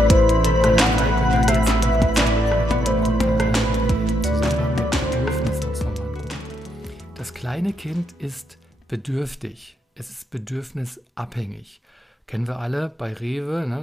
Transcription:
0.00 4.21 A1 medium
0.00 0.63 A3 medium
0.00 7.00 A3 medium
0.00 7.97 E4 medium
0.00 0.36 G#4 medium
0.00 1.39 B4 medium
0.00 5.24 B5 medium
0.00 9.77 B5 medium
0.10 2.01 E4 medium
0.10 0.81 C5 loud
0.10 kick loud
0.10 closed hi-hat medium
0.29 closed hi-hat soft
0.44 2.36 A4 medium
0.44 closed hi-hat medium
0.64 0.98 A3 medium
0.64 cross-stick soft
0.64 closed hi-hat soft
0.79 1.39 B3 loud
0.79 1.50 F#5 loud
0.79 snare loud
0.79 closed hi-hat medium
0.98 2.51 A3 medium
0.98 closed hi-hat soft
1.33 1.89 C4 medium
1.33 closed hi-hat soft
1.43 closed hi-hat soft
1.48 1.89 C5 medium
1.48 2.17 E5 loud
1.48 cross-stick medium
1.48 closed hi-hat medium
1.54 closed hi-hat soft
1.67 snare medium
1.67 closed hi-hat soft
1.82 3.26 B4 medium
1.82 closed hi-hat medium
2.02 3.89 E4 medium
2.02 kick loud
2.02 closed hi-hat soft
2.02 percussion blips medium
2.17 2.88 D5 loud
2.17 snare loud
2.17 closed hi-hat medium
2.27 closed hi-hat soft
2.36 4.56 A4 medium
2.51 2.86 A3 medium
2.51 cross-stick medium
2.71 3.26 B3 loud
2.71 closed hi-hat soft
2.71 percussion blips medium
2.86 4.58 A3 medium
2.86 3.55 C5 loud
2.86 closed hi-hat medium
3.05 closed hi-hat soft
3.20 3.80 C4 medium
3.20 closed hi-hat medium
3.20 percussion blips loud
3.40 3.80 C5 medium
3.40 cross-stick medium
3.40 closed hi-hat soft
3.55 4.05 B4 loud
3.55 snare loud
3.55 closed hi-hat medium
3.74 5.18 B4 medium
3.74 closed hi-hat soft
3.89 6.51 E4 medium
3.89 kick loud
3.89 closed hi-hat medium
4.09 closed hi-hat soft
4.24 6.97 D2 medium
4.24 7.00 D3 medium
4.24 6.15 F#4 medium
4.24 4.94 D5 loud
4.24 closed hi-hat medium
4.43 4.77 F#3 medium
4.43 cross-stick medium
4.43 snare medium
4.43 closed hi-hat soft
4.45 closed hi-hat soft
4.47 closed hi-hat soft
4.50 closed hi-hat soft
4.50 closed hi-hat medium
4.52 closed hi-hat soft
4.56 6.50 A3 loud
4.56 closed hi-hat soft
4.78 6.30 F#3 medium
4.78 closed hi-hat soft
4.78 percussion blips loud
4.93 5.64 C5 loud
4.93 kick loud
4.93 snare loud
4.93 closed hi-hat medium
5.04 9.75 F#4 medium
5.12 8.09 C4 medium
5.12 closed hi-hat soft
5.27 7.25 C5 medium
5.27 cross-stick medium
5.47 closed hi-hat soft
5.47 percussion blips medium
5.62 7.25 A4 medium
5.62 6.32 B4 loud
5.62 closed hi-hat medium
5.81 8.61 D4 medium
5.81 kick loud
5.81 closed hi-hat soft
5.96 closed hi-hat medium
6.16 8.59 F#4 medium
6.16 closed hi-hat soft
6.19 closed hi-hat soft
6.23 closed hi-hat soft
6.27 6.64 F#3 medium
6.27 6.67 A4 loud
6.27 cross-stick medium
6.27 snare loud
6.27 closed hi-hat soft
6.31 closed hi-hat medium
6.36 closed hi-hat soft
6.41 closed hi-hat soft
6.45 closed hi-hat soft
6.50 7.25 A3 loud
6.50 closed hi-hat soft
6.54 closed hi-hat soft
6.58 closed hi-hat soft
6.62 7.05 F#3 medium
6.62 9.07 G#4 loud
6.62 closed hi-hat soft
6.65 closed hi-hat medium
6.70 closed hi-hat soft
6.75 closed hi-hat soft
6.80 closed hi-hat soft
6.85 kick loud
6.85 closed hi-hat soft
7.00 9.73 E2 medium
7.00 9.75 E3 medium
7.00 9.61 E4 medium
7.00 closed hi-hat medium
7.17 9.76 B3 medium
7.17 8.69 G#5 medium
7.17 cross-stick medium
7.17 snare medium
7.17 closed hi-hat soft
7.24 9.75 G#4 medium
7.34 closed hi-hat medium
7.53 9.26 E5 medium
7.53 percussion blips loud
7.69 9.96 G#4 medium
7.69 kick loud
7.69 snare soft
7.69 closed hi-hat loud
7.78 snare medium
7.88 snare medium
7.88 closed hi-hat soft
7.96 snare loud
8.03 9.60 B4 medium
8.03 closed hi-hat soft
8.22 8.56 G#3 medium
8.22 cross-stick medium
8.22 closed hi-hat soft
8.22 percussion blips medium
8.38 8.91 B3 loud
8.38 closed hi-hat medium
8.57 9.81 G#3 medium
8.57 closed hi-hat soft
8.61 closed hi-hat soft
8.67 closed hi-hat soft
8.72 kick loud
8.72 closed hi-hat medium
8.79 closed hi-hat soft
8.79 percussion blips loud
8.84 closed hi-hat soft
8.91 9.26 B3 loud
8.91 closed hi-hat soft
8.99 closed hi-hat soft
9.06 cross-stick soft
9.06 snare loud
9.06 closed hi-hat medium
9.13 cross-stick medium
9.13 closed hi-hat soft
9.18 cross-stick medium
9.26 12.37 B3 medium
9.26 closed hi-hat soft
9.41 11.13 E5 loud
9.41 closed hi-hat medium
9.60 11.65 B4 loud
9.60 kick loud
9.60 snare medium
9.60 closed hi-hat soft
9.64 closed hi-hat soft
9.70 closed hi-hat soft

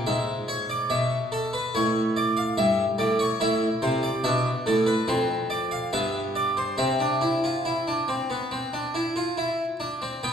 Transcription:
0.07 0.88 G#2 medium
0.07 0.33 E5 medium
0.48 0.69 C#5 medium
0.70 0.90 D5 medium
0.90 1.71 B2 medium
0.90 1.16 E5 medium
1.32 1.52 A4 medium
1.53 1.74 B4 medium
1.75 2.55 A2 medium
1.75 2.00 C#5 medium
2.17 2.36 D5 medium
2.37 2.57 F5 medium
2.57 2.83 G2 medium
2.57 2.83 E5 medium
2.98 3.24 A2 medium
2.98 3.19 D5 medium
3.19 3.40 C#5 medium
3.40 3.66 A2 medium
3.40 4.22 E4 medium
3.40 3.67 E5 medium
3.82 4.08 C3 medium
3.82 4.02 C5 medium
4.03 4.23 D5 medium
4.24 4.50 B2 medium
4.24 5.06 D4 medium
4.24 4.50 E5 medium
4.66 4.92 A2 medium
4.66 4.87 A4 medium
4.86 5.07 B4 medium
5.08 5.90 F2 medium
5.08 5.90 C4 medium
5.08 5.34 C5 medium
5.50 5.71 D5 medium
5.71 5.92 F5 medium
5.93 6.76 G2 medium
5.93 6.76 B3 medium
5.93 6.19 E5 medium
6.35 6.56 D5 medium
6.57 6.78 C5 medium
6.78 9.76 C3 medium
6.78 6.99 C4 medium
6.78 9.76 E5 medium
7.00 7.21 D4 medium
7.21 7.42 E4 medium
7.44 7.65 F4 medium
7.65 7.86 E4 medium
7.87 8.08 D4 medium
8.08 8.29 C4 medium
8.30 8.51 B3 medium
8.51 8.72 C4 medium
8.73 8.94 D4 medium
8.95 9.15 E4 medium
9.16 9.37 F4 medium
9.37 9.64 E4 medium
9.80 10.01 D4 medium
10.02 10.23 C4 medium
10.23 10.33 B3 medium
10.23 10.33 G5 medium

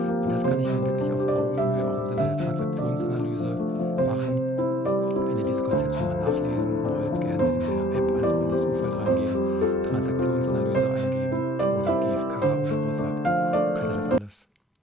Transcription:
0.00 0.42 A#2 soft
0.00 0.27 F3 soft
0.00 0.08 A#3 soft
0.00 0.48 C4 soft
0.00 0.17 F4 soft
0.00 0.49 G4 medium
0.00 0.48 A#4 medium
0.08 0.38 A#3 soft
0.27 0.46 F3 soft
0.44 2.15 C3 medium
0.44 1.29 C5 medium
0.65 0.94 G3 soft
0.83 1.13 C4 soft
1.01 1.31 D4 soft
1.20 1.51 G4 soft
1.28 1.58 D5 medium
1.38 1.70 D4 soft
1.58 1.91 G3 soft
1.58 2.16 E5 medium
1.79 2.11 C4 soft
1.98 2.19 G3 soft
2.18 3.96 D3 soft
2.18 2.79 E5 medium
2.40 2.72 F3 soft
2.59 2.92 A3 soft
2.78 3.12 D4 soft
2.78 3.70 D5 soft
3.00 3.32 F4 soft
3.19 3.52 D4 soft
3.40 3.72 F3 soft
3.60 3.92 A3 soft
3.79 3.99 F3 soft
3.98 5.68 C3 soft
3.98 4.86 C5 medium
4.28 4.56 C4 soft
4.58 4.84 C4 soft
4.58 4.84 E4 soft
4.85 5.32 G3 soft
4.85 5.72 D5 medium
5.16 5.41 C4 soft
5.16 5.41 E4 soft
5.44 5.72 C4 soft
5.71 7.37 D2 soft
5.71 6.28 C5 medium
6.00 6.45 F3 soft
6.27 6.54 C4 soft
6.27 6.54 D4 soft
6.27 7.12 A4 medium
6.57 7.02 A2 soft
6.84 7.10 C4 soft
6.84 7.11 D4 soft
7.12 7.41 F3 soft
7.39 9.03 E2 soft
7.39 8.24 C5 medium
7.68 8.13 G3 soft
7.95 8.21 C4 soft
7.95 8.21 G4 soft
8.23 8.69 E3 soft
8.23 9.07 D5 medium
8.52 8.77 C4 soft
8.52 8.77 G4 soft
8.79 9.07 G3 soft
9.06 10.71 F2 medium
9.06 9.62 C5 medium
9.35 9.79 G3 soft
9.61 9.88 C4 soft
9.61 9.88 F4 soft
9.61 10.46 A4 medium
9.90 10.35 C3 soft
10.19 10.44 C4 soft
10.19 10.44 F4 soft
10.47 10.75 G3 soft
10.75 12.39 C3 medium
10.75 11.59 C5 medium
11.03 11.30 C4 soft
11.31 11.57 C4 soft
11.31 11.57 E4 soft
11.59 12.05 G3 soft
11.59 11.87 D5 medium
11.87 12.13 C4 soft
11.87 12.13 E4 soft
11.87 12.43 E5 medium
12.16 12.43 C4 soft
12.42 14.08 D3 medium
12.42 13.26 C5 medium
12.70 12.97 A3 soft
12.98 13.24 A3 soft
12.98 13.24 D4 soft
13.25 13.72 F3 soft
13.25 13.54 F5 medium
13.53 13.80 A3 soft
13.53 13.80 D4 soft
13.53 14.11 D5 medium
13.83 14.12 A3 soft
14.11 14.18 E2 soft
14.11 14.18 C5 medium

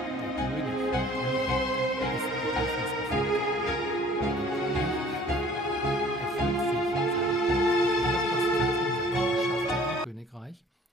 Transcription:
0.00 2.02 C4 medium
0.00 0.65 D#4 medium
0.00 0.65 D#5 medium
0.36 0.46 C2 medium
0.36 0.45 F#5 medium
0.36 0.44 G#5 medium
0.65 0.93 G#4 loud
0.65 0.93 G#5 medium
0.92 1.00 C2 medium
0.92 2.00 C5 loud
0.92 1.00 F#5 medium
0.92 1.00 G#5 medium
0.92 2.02 C6 loud
1.47 1.55 C2 medium
1.47 1.55 F#5 medium
1.47 1.55 G#5 medium
2.01 2.10 C2 medium
2.01 3.11 D#4 medium
2.01 3.11 A#4 loud
2.01 2.09 F#5 medium
2.01 2.09 G#5 medium
2.01 3.11 A#5 medium
2.55 2.65 C2 medium
2.55 2.63 F#5 medium
2.55 2.63 G#5 medium
3.10 3.19 C#2 medium
3.10 4.19 F4 medium
3.10 3.64 G#4 loud
3.10 3.19 F5 medium
3.10 3.19 G#5 medium
3.10 3.65 G#5 loud
3.66 3.74 C#2 medium
3.66 3.93 A#4 loud
3.66 3.74 F5 medium
3.66 3.74 G#5 medium
3.66 3.94 A#5 medium
3.93 4.20 G#4 medium
3.93 4.20 G#5 medium
4.20 4.28 C#2 medium
4.20 4.74 C#4 medium
4.20 5.28 F#4 loud
4.20 4.30 F5 medium
4.20 5.29 F#5 loud
4.20 4.30 G#5 medium
4.74 4.83 C#2 medium
4.74 5.28 D#4 medium
4.74 4.83 F5 medium
4.74 4.82 G#5 medium
5.28 5.36 C#2 medium
5.28 9.69 F4 loud
5.28 6.35 G#4 loud
5.28 5.37 F5 medium
5.28 5.36 G#5 medium
5.28 6.38 G#5 loud
5.84 5.92 C#2 medium
5.84 5.92 F5 medium
5.84 5.92 G#5 medium
6.38 6.47 C#2 medium
6.38 6.93 F4 loud
6.38 6.46 F5 medium
6.38 6.93 F5 medium
6.38 6.46 G#5 medium
6.93 7.02 C#2 medium
6.93 9.14 A4 loud
6.93 7.03 F5 medium
6.93 7.03 G#5 medium
6.93 9.10 A5 loud
7.49 7.57 C2 medium
7.49 7.57 F#5 medium
7.49 7.57 A5 medium
8.03 8.11 C2 medium
8.03 8.11 F#5 medium
8.03 8.12 A5 medium
8.59 8.67 C2 medium
8.59 8.68 F#5 medium
8.59 8.67 A5 medium
9.14 9.22 C2 medium
9.14 9.68 C#5 loud
9.14 9.22 F#5 medium
9.14 9.22 A5 medium
9.14 9.69 C#6 medium
9.68 9.77 C2 medium
9.68 10.04 D#4 medium
9.68 10.04 D#5 loud
9.68 9.76 F#5 medium
9.68 9.76 A5 medium
9.68 10.04 D#6 loud

